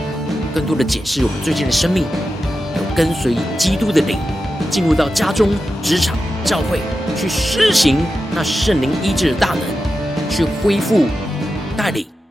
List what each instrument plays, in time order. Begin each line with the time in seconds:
Already playing: distorted electric guitar A3 D4, overdriven electric guitar A4
0.11 picked electric bass D2, distorted electric guitar D3 A3, open hi-hat
0.26 picked electric bass D2, distorted electric guitar D3 A3, snare, open hi-hat
0.41 picked electric bass D2, distorted electric guitar D3 A3 D4, kick, open hi-hat
0.57 picked electric bass G2, distorted electric guitar D3 A3, kick, open hi-hat
0.72 picked electric bass D2, distorted electric guitar D3 A3, open hi-hat
0.88 kick, crash
1.18 picked electric bass G1, distorted electric guitar G2 D3 G3, kick, crash
1.34 picked electric bass G1
1.49 picked electric bass G1, distorted electric guitar G2 D3 G3, snare, open hi-hat
1.53 overdriven electric guitar E5
1.65 picked electric bass G1, distorted electric guitar G2 D3 G3, overdriven electric guitar D5, kick
1.73 kick
1.80 distorted electric guitar G2 D3 G3, picked electric bass G2, kick, open hi-hat
1.97 picked electric bass D2, kick
2.10 picked electric bass G1, distorted electric guitar G2 D3 G3, snare, open hi-hat
2.26 picked electric bass G1, distorted electric guitar G2 D3 G3
2.42 picked electric bass G1, distorted electric guitar G2 D3 G3, overdriven electric guitar D5, kick, open hi-hat
2.59 picked electric bass G1
2.73 distorted electric guitar G2 D3 G3, picked electric bass G2, snare, open hi-hat
2.90 picked electric bass D2, distorted electric guitar G2 D3 G3, overdriven electric guitar G5, kick
2.97 kick
3.05 picked electric bass G1, distorted electric guitar G2 D3 G3, kick, open hi-hat
3.21 picked electric bass C2, kick
3.35 picked electric bass F2, distorted electric guitar G2 D3 G3, overdriven electric guitar E5, snare, open hi-hat
3.50 distorted electric guitar G2 D3 G3
3.67 picked electric bass G1, distorted electric guitar G2 D3 G3, overdriven electric guitar D5, kick, open hi-hat
3.82 picked electric bass G1
3.97 picked electric bass G1, distorted electric guitar G2 D3 G3, snare, open hi-hat
4.13 picked electric bass G1, distorted electric guitar G2 D3 G3, overdriven electric guitar G5, kick
4.21 kick
4.27 distorted electric guitar G2 D3 G3, picked electric bass G2, kick, open hi-hat
4.44 picked electric bass D2, kick
4.58 picked electric bass G1, distorted electric guitar G2 D3 G3, snare, open hi-hat
4.74 picked electric bass G1, distorted electric guitar G2 D3 G3, overdriven electric guitar F5
4.90 picked electric bass G1, distorted electric guitar G2 D3 G3, kick, open hi-hat
5.05 picked electric bass G1, overdriven electric guitar E5
5.21 picked electric bass G2, distorted electric guitar G2 D3 G3, overdriven electric guitar D5, snare, open hi-hat
5.36 picked electric bass D2, distorted electric guitar G2 D3 G3, overdriven electric guitar B4, kick
5.45 kick
5.52 picked electric bass G1, distorted electric guitar G2 D3 G3, kick, open hi-hat
5.68 picked electric bass C2, kick
5.83 picked electric bass G1, distorted electric guitar G2 D3 G3, snare
5.98 picked electric bass A1, distorted electric guitar A2 E3 A3, floor tom
6.14 picked electric bass A1, distorted electric guitar A2 E3 A3, kick, crash
6.29 picked electric bass A1
6.44 picked electric bass A1, distorted electric guitar A2 E3 A3, overdriven electric guitar D5, snare, open hi-hat
6.60 picked electric bass A1, distorted electric guitar A2 E3 A3, overdriven electric guitar C5, kick
6.68 kick
6.75 distorted electric guitar A2 E3 A3, picked electric bass A2, kick, open hi-hat
6.91 picked electric bass E2, kick
7.05 picked electric bass A1, distorted electric guitar A2 E3 A3, snare, open hi-hat
7.21 picked electric bass A1, distorted electric guitar A2 E3 A3
7.36 picked electric bass A1, distorted electric guitar A2 E3 A3, overdriven electric guitar C5, kick, open hi-hat
7.52 picked electric bass A1
7.68 distorted electric guitar A2 E3 A3, picked electric bass A2, snare, open hi-hat
7.83 picked electric bass E2, distorted electric guitar A2 E3 A3, overdriven electric guitar G5, kick
7.92 kick
8.00 picked electric bass A1, distorted electric guitar A2 E3 A3, kick, open hi-hat
8.15 picked electric bass D2, kick
8.30 picked electric bass E1, distorted electric guitar A2 E3 A3, snare, open hi-hat
8.45 distorted electric guitar A2 E3 A3
8.61 picked electric bass F1, distorted electric guitar F2 C3 F3, kick, open hi-hat
8.77 picked electric bass F1
8.91 picked electric bass F1, distorted electric guitar F2 C3 F3, overdriven electric guitar E5, snare, open hi-hat
9.06 picked electric bass F1, distorted electric guitar F2 C3 F3, overdriven electric guitar D5, kick
9.16 kick
9.22 distorted electric guitar F2 C3 F3, picked electric bass F2, kick, open hi-hat
9.38 picked electric bass C2, overdriven electric guitar C5, kick
9.53 picked electric bass F1, distorted electric guitar F2 C3 F3, snare, open hi-hat
9.68 picked electric bass C#2, distorted electric guitar F2 C3 F3, overdriven electric guitar D5
9.84 picked electric bass D2, distorted electric guitar D3 A3 D4, kick, open hi-hat
9.99 picked electric bass D2
10.15 distorted electric guitar D3 A3 D4, picked electric bass D3, snare, open hi-hat
10.30 picked electric bass A2, distorted electric guitar D3 A3 D4, kick
10.39 kick
10.46 picked electric bass D2, distorted electric guitar D3 A3 D4, kick, open hi-hat
10.62 picked electric bass G2, kick
10.76 picked electric bass C3, distorted electric guitar D3 A3 D4, snare, open hi-hat
10.93 distorted electric guitar D3 A3 D4, overdriven electric guitar F#4, snare
11.09 picked electric bass G1, distorted electric guitar G2 D3 G3, overdriven electric guitar D4, kick, crash
11.25 picked electric bass G1, distorted electric guitar G2 D3, overdriven electric guitar B3, open hi-hat
11.40 picked electric bass G1, distorted electric guitar G2 D3, snare, open hi-hat
11.55 picked electric bass G1, distorted electric guitar G2 D3 G3, overdriven electric guitar B3, kick, open hi-hat
11.70 picked electric bass C2, distorted electric guitar G2 D3, overdriven electric guitar A3, kick, open hi-hat
11.86 picked electric bass G1, distorted electric guitar G2 D3, open hi-hat